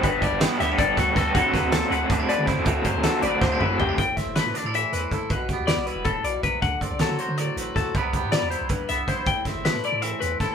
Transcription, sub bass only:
\new Staff \with { instrumentName = "Sub bass" } { \clef bass \time 7/8 \key d \mixolydian \tempo 4 = 159 g,,8 b,,16 g,,8 r16 d,8 g,,8 d,8 d,8 | d,16 r16 d16 d,8. d,8 d,8 r16 d8 d,16 | d,8 fis,16 d,8 r16 a,,8 d,8 a,,8 e,8 | a,,8 r16 g,,8 a,16 r16 a,8. e,8 bes,,16 r16 |
b,,8. e,8 b,,8 e,,8. b,,8 b,,8 | d,8 r16 c,8 d16 r16 d8. a,,8 d,16 r16 | c,8. a,8 e,8 b,,8. c,8 bes,,8 | a,,8 r16 g,,8 a,16 r16 a,8. e,8 a,,16 r16 | }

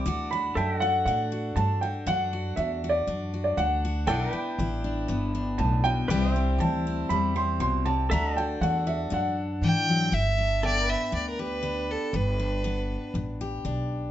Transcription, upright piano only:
\new Staff \with { instrumentName = "Upright piano" } { \time 4/4 \key g \major \tempo 4 = 119 d'''8 b''8 a''8 fis''8 fis''4 a''8 g''8 | fis''4 \tuplet 3/2 { e''4 d''8~ } d''8. d''16 fis''4 | g''2. a''8 g''8~ | g''4 a''4 b''8 c'''8 c'''8 a''8~ |
a''8 g''8 fis''8 e''8 fis''4. r8 | r1 | r1 | }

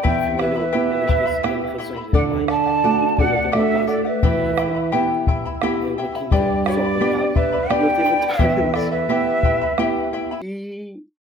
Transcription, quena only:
\new Staff \with { instrumentName = "Quena" } { \time 3/4 \key e \minor \tempo 4 = 86 g''8 e''16 e''4.~ e''16 r8 | fis''8 a''4 fis''8 e''8 d''16 e''16~ | e''4~ e''16 r4. r16 | d''8 d''4 e''8 g''4 |
e''8 d''16 e''4.~ e''16 r8 | }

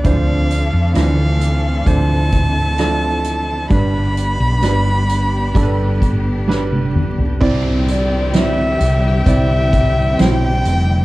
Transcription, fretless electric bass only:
\new Staff \with { instrumentName = "Fretless electric bass" } { \clef bass \time 4/4 \key c \major \tempo 4 = 65 d,8. f,16 d,4 d,2 | g,,8. b,,16 g,,4 g,,2 | c,4. c,8 c,4 b,,8 f,,8 | }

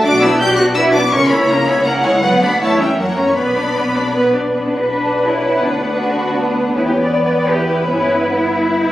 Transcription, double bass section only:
\new Staff \with { instrumentName = "Double bass section" } { \clef bass \time 3/4 \key b \minor \tempo 4 = 162 b,,4 b,,4 b,,4 | cis,4 cis,4 cis,4 | d,4 e,4 fis,4 | b,,4 b,,4 b,,4 |
b,,2. | d,2. | e,2. | g,,2. | }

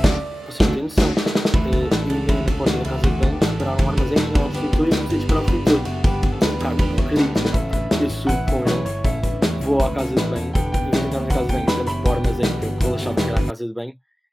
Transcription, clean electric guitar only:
\new Staff \with { instrumentName = "Clean electric guitar" } { \time 4/4 \key d \major \tempo 4 = 160 <cis' a'>8 r4 <cis' a'>8 r8 <cis' a'>8 r4 | <a e'>8. <cis' a'>16 <d' a'>4 <a e'>8 <cis' a'>8 <a fis'>8 <g e'>8 | <a fis'>8. <b g'>16 <d' a'>4. <d' b'>8 <d' a'>8 <d' b'>8 | <b g'>8. <d' b'>16 <d' b'>4 <b g'>8 <d' b'>8 <b g'>8 <a fis'>8 |
<b g'>8. <cis' a'>16 <d' b'>4. <e' cis''>8 <d' a'>8 <d' b'>8 | <cis' a'>8 <d' b'>8 <e' cis''>4 <e' b'>8 <cis' a'>8 <e' b'>8 <e' cis''>8 | <cis' a'>8 <d' b'>8 <e' cis''>4 <e' b'>8 <cis' a'>8 <e' b'>8 <cis' a'>8 | <d' a'>8 <d' b'>8 <e' cis''>4 <d' b'>8 <cis' a'>8 <d' b'>8 <e' cis''>8 |
<d' b'>8 <b g'>8 <b fis'>4 <g e'>8 <a fis'>8 <b g'>8 <d' b'>8 | }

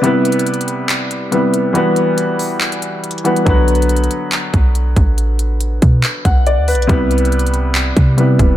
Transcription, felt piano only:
<<
  \new Staff \with { instrumentName = "Felt piano" } { \time 4/4 \key b \phrygian \tempo 4 = 140 r1 | r1 | r1 | r2 r8 fis''8 d''8 b'8 |
r1 | }
  \new Staff \with { instrumentName = "Felt piano" } { \time 4/4 \key b \phrygian <c g b e' b'>2. <c g b e' b'>4 | <e g b fis' b'>2.~ <e g b fis' b'>8 <e g b fis' b'>8 | <d fis b fis' b'>1~ | <d fis b fis' b'>1 |
<c g b e' b'>2. <c g b e' b'>4 | }
>>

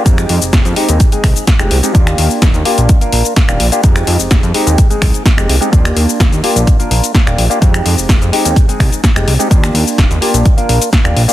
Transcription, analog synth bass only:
\new Staff \with { instrumentName = "Analog synth bass" } { \clef bass \time 4/4 \key ees \major \tempo 4 = 127 f,8 f,16 f,,16 f,,16 f,16 r16 ees,16 r8 c,16 r8 f,,16 c,16 r16 | ees,8 ees,16 r16 ees,,16 ees,16 r16 bes,,16 r8 bes,,16 r8 ees,,16 bes,,16 r16 | f,8 f,16 f,,16 f,,16 f,16 r16 ees,16 r8 c,16 r8 f,,16 c,16 r16 | ees,8 ees,16 r16 ees,,16 ees,16 r16 bes,,16 r8 bes,,16 r8 ees,,16 bes,,16 r16 |
f,8 f,16 f,,16 f,,16 f,16 r16 ees,16 r8 c,16 r8 f,,16 c,16 r16 | ees,8 ees,16 r16 ees,,16 ees,16 r16 bes,,16 r8 bes,,16 r8 ees,,16 bes,,16 r16 | }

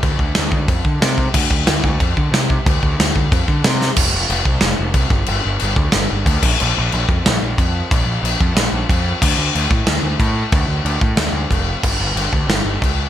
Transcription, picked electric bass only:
\new Staff \with { instrumentName = "Picked electric bass" } { \clef bass \time 4/4 \key d \minor \tempo 4 = 183 d,8 d,8 d,8 d,8 f,8 d8 c4 | d,8 d,8 d,8 d,8 f,8 d8 c4 | d,8 d,8 d,8 d,8 f,8 d8 c4 | f,,8 f,,8 f,,8 c,8 f,,8 f,,8 c,8 g,,8 |
g,,8 g,,8 g,,8 d,8 g,,8 g,,8 d,8 bes,,8 | bes,,8 bes,,8 bes,,8 f,8 bes,,8 bes,,8 f,4 | bes,,8 bes,,8 bes,,8 f,8 bes,,8 bes,,8 f,4 | d,8 d,8 d,8 a,8 d,8 d,8 a,4 |
d,8 d,8 d,8 a,8 d,8 d,8 f,,4 | g,,8 g,,8 g,,8 d,8 g,,8 g,,8 cis,4 | }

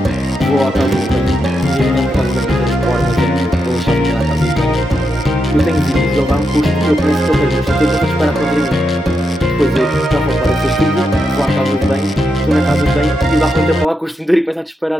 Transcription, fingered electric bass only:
\new Staff \with { instrumentName = "Fingered electric bass" } { \clef bass \time 4/4 \key f \minor \tempo 4 = 173 c,4 g,4 g,4 c,4 | f,4 c,4 c,4 c,4 | bes,,4 f,4 f,4 bes,,4 | ees,4 bes,,4 bes,,4 c,4 |
f,4 c,4 c,4 f,4 | f,4 c,4 c,4 f,4 | bes,,4 f,4 f,4 bes,,4 | ees,4 bes,,4 bes,,4 g,4 |
c,4 g,4 g,4 c,4 | f,4 c,4 c,4 f,4 | }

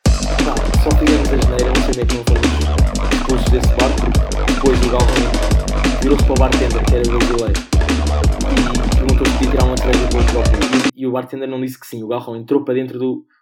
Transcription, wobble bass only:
\new Staff \with { instrumentName = "Wobble bass" } { \clef bass \time 4/4 \key g \minor \tempo 4 = 176 g,,4. f,,8 bes,,4. g,,8 | g,,4. r4 d,4. | g,,4. f,,8 bes,,4. g,,8 | g,,4. f,,2~ f,,8 |
g,,4. f,,8 bes,,4. g,,8 | g,,4. r4 d,4. | g,,4. f,,8 bes,,4. g,,8 | g,,4. bes,,4. r4 | }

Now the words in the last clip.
Pá, só fizemos a geneira, não sei como é que não fomos expulsos desse bar, porque depois o galrão virou-se para o bartender, que era brasileiro, e perguntou se podia tirar uma cerveja pelo próprio. E, e o bartender não disse que sim, o galrão entrou para dentro do,